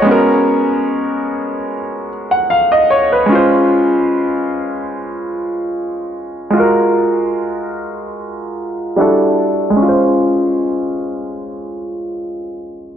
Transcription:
Already playing: C#5
0.02 G#3 B3
0.07 C#4 F#4
0.11 A#4
2.31 F#5
2.50 F5
2.72 D#5
2.90 C#5
3.12 B4
3.26 G#3 C#4
3.32 F4 C5
6.50 G#3 F4
6.57 F#4 A#4
8.96 G3 D4 E4 F#4
9.01 A4
9.70 G#3
9.76 C#4
9.83 F4
9.89 C5

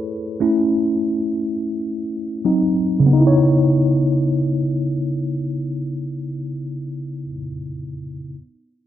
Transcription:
Already playing: A3 E4 G#4 B4 C#5
0.40 A3 C#4 E4
2.45 F#3 C4 D#4
3.00 C#3
3.06 B3
3.13 D#4
3.20 E4
3.27 C#5

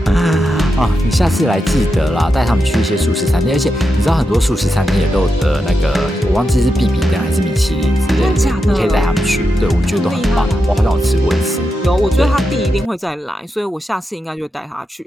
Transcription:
Already playing: D#4
0.06 F1 G#3 F4 G#4 C5, kick, closed hi-hat
0.19 closed hi-hat
0.33 F1, closed hi-hat
0.46 closed hi-hat
0.59 F1 F4, snare, closed hi-hat
0.73 closed hi-hat
0.86 F1
1.00 closed hi-hat
1.13 F2, kick, closed hi-hat
1.27 snare, closed hi-hat
1.40 F2, closed hi-hat
1.53 closed hi-hat
1.67 F1 G#4, snare, closed hi-hat
1.80 closed hi-hat
1.93 C2 G4, kick, closed hi-hat
2.07 closed hi-hat
2.20 C2 G3 C4 D#4, kick, closed hi-hat
2.34 closed hi-hat
2.47 C2, closed hi-hat
2.61 closed hi-hat
2.74 D#2, snare, closed hi-hat
2.87 closed hi-hat
3.00 D#2 G4
3.14 closed hi-hat
3.27 C2, kick, closed hi-hat
3.41 closed hi-hat
3.54 C2, closed hi-hat
3.67 closed hi-hat
3.81 C2 D#4, snare, closed hi-hat
3.94 closed hi-hat
4.08 C2 G4, kick, closed hi-hat
4.21 closed hi-hat
4.34 G1 D4 F4 B4, kick, closed hi-hat
4.48 closed hi-hat
4.61 G1, closed hi-hat
4.75 closed hi-hat
4.88 G1 G4, snare, closed hi-hat
5.01 closed hi-hat
5.15 G1
5.28 closed hi-hat
5.41 G2, kick, closed hi-hat
5.55 snare, closed hi-hat
5.68 G1, closed hi-hat
5.82 closed hi-hat
5.95 G1 G#4, snare, closed hi-hat
6.08 closed hi-hat
6.22 D2 G4, kick, closed hi-hat
6.35 closed hi-hat
6.48 C2 C4 D#4 C5, kick, closed hi-hat
6.62 closed hi-hat
6.75 C2, closed hi-hat
6.89 closed hi-hat
7.02 D#2, snare, closed hi-hat
7.16 closed hi-hat
7.29 D#2 G4
7.42 closed hi-hat
7.56 C2, kick, closed hi-hat
7.69 closed hi-hat
7.83 C2, closed hi-hat
7.96 closed hi-hat
8.09 C2 D#4, snare, closed hi-hat
8.23 closed hi-hat
8.36 C2 G4, kick, closed hi-hat
8.50 closed hi-hat
8.63 F1 G#3 F4 G#4 C5, kick, closed hi-hat
8.76 closed hi-hat
8.90 F1, closed hi-hat
9.03 closed hi-hat
9.17 F1 F4, snare, closed hi-hat
9.30 closed hi-hat
9.44 F1
9.57 closed hi-hat
9.70 F2, kick, closed hi-hat
9.84 snare, closed hi-hat
9.97 F2, closed hi-hat
10.10 closed hi-hat
10.23 F1 G#4, snare, closed hi-hat
10.37 closed hi-hat
10.50 C2 G4, kick, closed hi-hat
10.64 closed hi-hat
10.77 C2 G3 C4 D#4, kick, closed hi-hat
10.91 closed hi-hat
11.04 C2, closed hi-hat
11.18 closed hi-hat
11.31 D#2, snare, closed hi-hat
11.44 closed hi-hat
11.58 D#2 G4
11.71 closed hi-hat
11.84 C2 C5, kick, closed hi-hat
11.98 closed hi-hat
12.11 C2, closed hi-hat
12.25 closed hi-hat
12.38 C2, snare, closed hi-hat
12.52 closed hi-hat
12.65 C2 B4, kick, closed hi-hat
12.78 closed hi-hat

